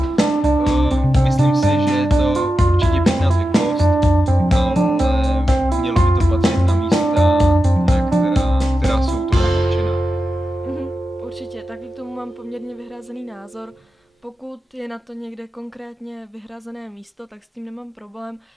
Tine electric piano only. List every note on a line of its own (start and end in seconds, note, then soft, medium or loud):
0.00 0.14 E4 medium
0.20 0.39 D4 medium
0.44 0.83 D4 medium
0.92 1.11 C4 medium
1.16 1.35 C4 medium
1.39 1.59 D4 medium
1.63 2.02 D4 medium
2.11 2.31 D4 medium
2.36 2.55 F4 medium
2.59 2.79 F4 medium
2.82 3.02 E4 medium
3.07 3.27 C4 medium
3.30 3.51 E4 medium
3.56 3.75 D4 medium
3.79 4.19 D4 medium
4.28 4.48 C4 medium
4.52 4.72 C4 medium
4.76 4.96 D4 medium
5.00 5.39 C4 medium
5.48 5.68 C4 medium
5.72 5.92 E4 medium
5.96 6.16 F4 medium
6.21 6.40 E4 medium
6.45 6.65 C4 medium
6.68 6.88 E4 medium
6.93 7.12 D4 medium
7.16 7.56 D4 medium
7.65 7.84 C4 medium
7.88 8.08 C4 medium
8.12 8.32 D4 medium
8.36 8.76 C4 medium
8.84 9.04 C4 medium
9.08 9.28 E4 medium
9.32 13.70 F4 medium
9.37 13.74 A4 medium
9.37 13.78 C5 medium
9.44 13.82 F5 medium